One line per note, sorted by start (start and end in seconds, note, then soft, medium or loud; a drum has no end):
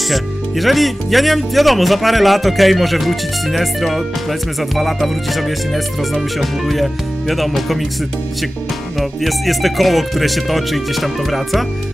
0.00 0.36 A#3 medium
0.00 0.36 D4 medium
0.00 0.36 F4 medium
0.00 0.99 G4 medium
0.00 0.36 A4 medium
0.15 0.97 G1 loud
0.15 kick loud
0.15 ride medium
0.42 0.91 A#3 medium
0.42 0.91 D4 medium
0.42 0.91 F4 medium
0.42 0.91 A4 medium
0.42 ride medium
0.72 0.89 G2 medium
0.72 0.89 F3 medium
0.72 0.90 A#3 loud
0.72 0.90 D4 loud
0.72 snare loud
0.72 ride medium
1.00 2.11 G1 medium
1.00 1.36 A#3 medium
1.00 1.36 D4 medium
1.00 1.36 F4 medium
1.00 1.36 A4 loud
1.00 ride medium
1.30 ride medium
1.43 1.91 A#3 medium
1.43 1.91 D4 medium
1.43 1.91 F4 medium
1.43 1.91 A4 loud
1.58 ride medium
1.86 2.03 G2 medium
1.86 2.04 F3 loud
1.86 2.04 A#3 medium
1.86 2.04 D4 loud
1.86 snare loud
1.86 ride medium
2.00 2.36 A#3 medium
2.00 2.36 D4 medium
2.00 2.36 F4 medium
2.00 2.36 A4 medium
2.15 kick medium
2.15 ride medium
2.20 2.31 F5 medium
2.34 2.45 C5 medium
2.43 3.25 G1 loud
2.43 2.91 A#3 medium
2.43 2.91 D4 medium
2.43 2.91 F4 medium
2.43 2.91 A4 medium
2.43 kick loud
2.43 ride medium
2.48 2.60 F5 medium
2.63 2.77 D5 medium
2.72 ride medium
2.77 2.89 F5 loud
2.91 3.02 C5 medium
2.99 3.17 G2 medium
2.99 3.18 F3 medium
2.99 3.48 A#3 medium
2.99 3.18 A#3 medium
2.99 3.48 D4 medium
2.99 3.18 D4 medium
2.99 3.48 F4 medium
2.99 3.48 A4 medium
2.99 snare loud
2.99 ride medium
3.05 3.19 F5 medium
3.19 3.33 D5 medium
3.29 4.39 G1 loud
3.29 ride medium
3.33 3.45 F5 loud
3.46 3.58 C5 medium
3.56 3.92 A#3 medium
3.56 3.93 D4 medium
3.56 3.92 F4 medium
3.56 3.93 A4 medium
3.56 ride medium
3.61 3.73 F5 medium
3.75 3.87 D5 medium
3.87 4.43 A#4 medium
3.87 ride medium
4.00 4.47 A#3 medium
4.00 4.48 D4 medium
4.00 4.48 F4 medium
4.00 4.48 A#4 medium
4.14 4.31 G2 medium
4.14 4.32 F3 medium
4.14 4.32 A#3 medium
4.14 4.32 D4 medium
4.14 snare loud
4.14 ride medium
4.43 kick medium
4.43 ride medium
4.58 4.93 A#3 medium
4.58 4.93 D4 medium
4.58 4.93 F4 medium
4.58 4.93 A4 medium
4.71 5.53 G1 loud
4.71 kick loud
4.71 ride medium
4.75 4.89 G5 medium
4.89 5.03 F5 medium
4.99 5.47 A#3 medium
4.99 5.47 D4 medium
4.99 5.47 F4 medium
4.99 5.47 C5 medium
4.99 ride medium
5.03 5.18 G5 medium
5.18 5.30 F5 medium
5.27 5.45 G2 medium
5.27 5.45 F3 medium
5.27 5.46 A#3 medium
5.27 5.46 D4 medium
5.27 snare loud
5.27 ride medium
5.31 5.46 D5 medium
5.46 5.58 C#5 medium
5.56 6.38 G1 medium
5.56 5.92 A#3 medium
5.56 5.93 D4 medium
5.56 5.93 F4 medium
5.56 5.93 A4 medium
5.56 5.74 C5 medium
5.56 ride medium
5.74 5.89 D5 medium
5.86 6.01 C5 medium
5.86 ride medium
5.98 6.46 A#3 medium
5.98 6.47 D4 medium
5.98 6.47 F4 medium
5.98 6.47 A4 medium
6.04 6.15 A#4 medium
6.14 6.29 G4 medium
6.14 ride medium
6.31 6.45 A#4 medium
6.41 6.67 D2 medium
6.41 6.59 G2 medium
6.41 6.59 F3 medium
6.41 6.60 A#3 medium
6.41 6.60 D4 medium
6.41 6.58 G4 medium
6.41 snare loud
6.41 ride medium
6.56 6.92 A#3 medium
6.56 6.92 D4 medium
6.56 6.92 F4 medium
6.56 6.73 F4 medium
6.56 6.92 A4 medium
6.71 6.96 C2 medium
6.71 7.83 D#4 loud
6.71 kick medium
6.71 ride medium
6.99 7.81 C2 medium
6.99 7.47 A#3 medium
6.99 7.47 D#4 medium
6.99 7.47 G4 medium
6.99 7.47 D5 medium
6.99 kick loud
6.99 ride medium
7.28 ride medium
7.55 7.73 C3 medium
7.55 7.73 G3 medium
7.55 8.03 A#3 medium
7.55 7.74 A#3 loud
7.55 8.04 D4 medium
7.55 8.04 D#4 medium
7.55 7.74 D#4 loud
7.55 8.04 G4 medium
7.55 snare loud
7.55 ride medium
7.84 8.94 C2 medium
7.84 ride medium
8.13 8.49 A#3 loud
8.13 8.49 D4 medium
8.13 8.49 D#4 medium
8.13 8.49 G4 loud
8.13 ride medium
8.41 ride medium
8.56 9.03 A#3 medium
8.56 9.04 D4 medium
8.56 9.04 D#4 medium
8.56 9.04 A4 medium
8.69 8.87 C3 medium
8.69 8.87 G3 medium
8.69 8.88 A#3 medium
8.69 8.88 D#4 loud
8.69 snare loud
8.69 ride medium
8.98 kick medium
8.98 ride medium
9.13 9.48 A#3 medium
9.13 9.49 D4 medium
9.13 9.49 D#4 medium
9.13 9.49 G4 medium
9.26 10.08 C2 loud
9.26 kick loud
9.26 ride medium
9.32 9.43 G5 medium
9.47 9.58 F5 medium
9.55 10.04 A#3 medium
9.55 10.04 D4 medium
9.55 10.03 D#4 medium
9.55 10.04 F4 medium
9.55 ride medium
9.60 9.72 G5 medium
9.75 9.86 F5 medium
9.83 10.01 C3 medium
9.83 10.01 G3 medium
9.83 10.02 A#3 medium
9.83 10.02 D#4 loud
9.83 snare loud
9.83 ride medium
9.89 10.00 C5 medium
10.03 10.14 C5 loud
10.12 11.22 C2 medium
10.12 10.48 A#3 medium
10.12 10.48 D4 medium
10.12 10.49 D#4 medium
10.12 10.49 G4 medium
10.12 ride medium
10.16 10.28 C5 medium
10.31 10.43 C5 medium
10.40 ride medium
10.45 10.57 C5 loud
10.55 11.03 A#3 medium
10.55 11.03 D4 medium
10.55 11.03 D#4 medium
10.55 11.03 F4 medium
10.61 10.72 A#4 medium
10.68 ride medium
10.74 10.88 G4 medium
10.88 11.00 A#4 medium
10.97 11.14 C3 medium
10.97 11.15 G3 medium
10.97 11.15 A#3 medium
10.97 11.15 D#4 medium
10.97 snare loud
10.97 ride medium
11.02 11.14 G4 loud
11.11 11.47 A#3 medium
11.11 11.47 D4 medium
11.11 11.47 D#4 medium
11.11 11.47 G4 medium
11.15 11.27 F4 medium
11.25 kick medium
11.25 ride medium
11.30 11.93 G4 medium
11.54 11.93 G1 loud
11.54 11.93 A#3 medium
11.54 11.93 D4 medium
11.54 11.93 F4 medium
11.54 11.93 A4 medium
11.54 kick loud
11.54 ride medium
11.83 ride medium